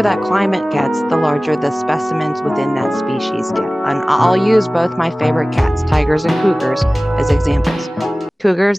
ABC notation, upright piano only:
X:1
M:4/4
L:1/16
Q:"Swing 16ths" 1/4=87
K:Abdor
V:1 name="Upright piano"
[A,EGBc]4 [A,CEG]6- [A,CEG] z3 [A,EGA]2 | [G,=A,D_F_A]4 [G,DF=A]4 [=B,,=B,^DA]6 [B,,B,D=F]2 | [=E,^D^F^G]4 [E,DF=B]6- [E,DFB] z3 [E,DFG]2 |]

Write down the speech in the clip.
that climate gets, the larger the specimens within that species get. And I'll use both my favorite cats, tigers and cougars, as examples. Cougars